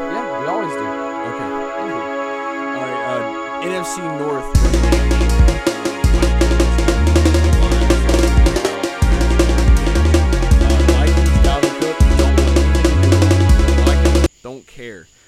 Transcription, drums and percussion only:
4.55 kick, crash, ride
4.65 snare
4.74 snare, ride
4.83 snare
4.92 snare, ride
5.11 snare, ride
5.21 snare
5.29 ride
5.39 kick
5.48 snare, ride
5.67 snare, ride
5.85 snare, ride
6.04 kick, ride
6.14 snare
6.22 snare, ride
6.41 snare, ride
6.51 snare
6.60 snare, ride
6.78 snare, ride
6.88 snare, ride
7.07 snare, ride
7.16 snare, ride
7.25 snare, ride
7.34 snare, ride
7.44 snare
7.53 kick, ride
7.63 snare
7.72 snare, ride
7.81 snare
7.90 snare, ride
8.09 snare, ride
8.14 snare, ride
8.19 snare, ride
8.23 snare, ride
8.27 ride
8.37 kick
8.46 snare, ride
8.56 snare, ride
8.65 snare, ride
8.84 snare, ride
9.02 kick, ride
9.12 snare
9.21 snare, ride
9.31 snare
9.39 snare, ride
9.49 snare
9.58 snare, ride
9.68 kick
9.77 ride
9.87 snare
9.95 snare, ride
10.05 snare
10.14 snare, ride
10.33 snare, ride
10.42 snare
10.51 kick, ride
10.61 snare
10.70 snare, ride
10.80 snare
10.88 snare, ride
11.07 snare, ride
11.17 snare
11.26 ride
11.36 kick
11.44 snare, ride
11.63 snare, ride
11.82 snare, ride
12.00 kick, ride
12.10 snare
12.19 snare, ride
12.38 snare, ride
12.47 snare
12.56 snare, ride
12.75 snare, ride
12.85 snare, ride
13.03 snare, ride
13.12 snare, ride
13.22 snare, ride
13.31 snare, ride
13.40 snare
13.49 kick, ride
13.59 snare
13.68 snare, ride
13.78 snare
13.87 snare, ride
14.05 snare, ride
14.15 snare, ride

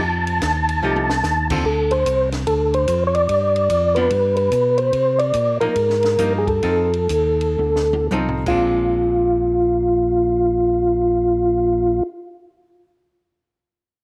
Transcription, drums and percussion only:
0.27 ride
0.42 kick, snare, hi-hat pedal, ride
0.69 ride
0.96 high tom
1.10 snare
1.23 snare, hi-hat pedal
1.50 kick, crash
1.65 kick
1.91 ride
2.06 kick, hi-hat pedal, ride
2.32 snare, ride
2.47 kick, ride
2.74 ride
2.88 kick, hi-hat pedal, ride
3.15 ride
3.29 kick, ride
3.56 ride
3.70 kick, hi-hat pedal, ride
3.96 ride
4.10 kick, ride
4.36 ride
4.52 kick, hi-hat pedal, ride
4.78 ride
4.93 kick, ride
5.19 ride
5.33 kick, hi-hat pedal, ride
5.61 ride
5.76 kick, ride
5.90 snare
6.03 snare, ride
6.19 kick, hi-hat pedal, ride
6.47 kick, ride
6.63 kick, ride
6.93 ride
7.09 kick, hi-hat pedal, ride
7.41 ride
7.59 high tom
7.76 snare
7.93 high tom
8.11 hi-hat pedal, mid tom
8.29 floor tom
8.46 kick, crash

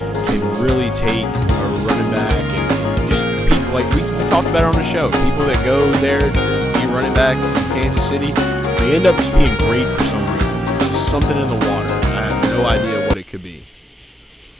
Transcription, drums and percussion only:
0.14 closed hi-hat, tambourine
0.28 snare, clap, closed hi-hat, tambourine
0.54 closed hi-hat, tambourine
0.69 kick, clap, closed hi-hat, tambourine
0.95 closed hi-hat, tambourine
1.09 snare, clap, tambourine
1.35 mid tom, tambourine
1.42 floor tom
1.49 kick, crash, tambourine
1.76 ride, tambourine
1.89 snare, clap, ride, tambourine
2.16 snare, ride, tambourine
2.30 kick, clap, ride, tambourine
2.57 ride, tambourine
2.70 snare, clap, ride, tambourine
2.97 kick, ride, tambourine
3.11 kick, ride, tambourine
3.38 ride, tambourine
3.51 snare, clap, ride, tambourine
3.77 ride, tambourine
3.92 kick, clap, ride, tambourine
4.18 ride, tambourine
4.32 snare, clap, ride, tambourine
4.47 snare
4.58 kick, ride, tambourine
4.73 kick, ride, tambourine
5.00 ride, tambourine
5.13 snare, clap, ride, tambourine
5.40 snare, ride, tambourine
5.54 kick, clap, ride, tambourine
5.80 ride, tambourine
5.94 snare, clap, ride, tambourine
6.07 snare
6.20 kick, ride, tambourine
6.35 kick, ride, tambourine
6.61 ride, tambourine
6.75 snare, clap, ride, tambourine
7.01 ride, tambourine
7.16 kick, clap, ride, tambourine
7.42 ride, tambourine
7.56 snare, clap, ride, tambourine
7.70 snare
7.82 kick, ride, tambourine
7.97 kick, ride, tambourine
8.23 ride, tambourine
8.37 snare, clap, ride, tambourine
8.63 ride, tambourine
8.78 kick, clap, ride, tambourine
9.05 ride, tambourine
9.19 snare, clap, ride, tambourine
9.45 kick, ride, tambourine
9.60 kick, ride, tambourine
9.86 ride, tambourine
9.99 snare, clap, ride, tambourine
10.25 ride, tambourine
10.40 kick, clap, ride, tambourine
10.66 ride, tambourine
10.81 snare, clap, ride, tambourine
10.95 snare
11.07 kick, ride, tambourine
11.21 kick, ride, tambourine
11.48 ride, tambourine
11.61 snare, clap, ride, tambourine
11.88 ride, tambourine
12.03 kick, clap, ride, tambourine
12.29 ride, tambourine
12.43 snare, clap, ride, tambourine
12.58 snare
12.70 kick, ride, tambourine
13.10 kick, snare, crash

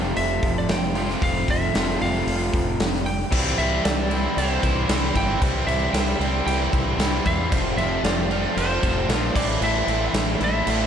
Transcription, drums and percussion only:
0.17 open hi-hat
0.43 kick, open hi-hat
0.69 snare, open hi-hat
0.83 snare
0.95 open hi-hat
1.10 snare
1.22 kick, open hi-hat
1.48 kick, open hi-hat
1.75 snare, open hi-hat
2.02 open hi-hat
2.28 open hi-hat
2.54 kick, open hi-hat
2.80 snare, open hi-hat
2.94 snare
3.06 open hi-hat
3.32 kick, crash
3.59 crash
3.85 snare, crash
4.11 crash
4.38 crash
4.63 kick, crash
4.89 snare, crash
5.15 kick, crash
5.42 kick, crash
5.68 crash
5.94 snare, crash
6.21 crash
6.47 crash
6.73 kick, crash
7.00 snare, crash
7.26 kick, crash
7.52 kick, crash
7.78 crash
8.04 snare, crash
8.31 crash
8.57 crash
8.83 kick, crash
9.09 snare, crash
9.36 kick, crash
9.62 crash
9.88 crash
10.14 snare, crash
10.41 crash
10.67 crash

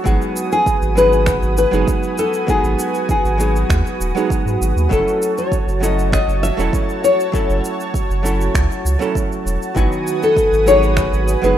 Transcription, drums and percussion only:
0.06 kick, shaker
0.22 shaker
0.36 shaker
0.52 shaker
0.66 kick, shaker
0.82 shaker
0.97 shaker
1.13 shaker
1.26 finger snap, kick, shaker
1.43 shaker
1.57 shaker
1.73 shaker
1.88 kick, shaker
2.03 shaker
2.18 shaker
2.33 shaker
2.48 kick, shaker
2.64 shaker
2.79 shaker
2.95 shaker
3.09 kick, shaker
3.25 shaker
3.40 shaker
3.56 shaker
3.70 finger snap, kick, shaker
3.87 shaker
4.01 shaker
4.17 shaker
4.30 kick, shaker
4.47 shaker
4.62 shaker
4.78 shaker
4.91 kick, shaker
5.08 shaker
5.22 shaker
5.38 shaker
5.52 kick, shaker
5.69 shaker
5.83 shaker
5.99 shaker
6.12 finger snap, kick, shaker
6.29 shaker
6.44 shaker
6.59 shaker
6.73 kick, shaker
6.89 shaker
7.04 shaker
7.20 shaker
7.34 kick, shaker
7.50 shaker
7.65 shaker
7.80 shaker
7.94 kick, shaker
8.11 shaker
8.26 shaker
8.41 shaker
8.55 finger snap, kick, shaker
8.72 shaker
8.86 shaker
9.02 shaker
9.15 kick, shaker
9.32 shaker
9.47 shaker
9.62 shaker
9.76 kick, shaker
9.92 shaker
10.07 shaker
10.23 shaker
10.37 kick, shaker
10.53 shaker
10.67 shaker
10.83 shaker
10.97 finger snap, kick, shaker
11.13 shaker
11.28 shaker
11.44 shaker

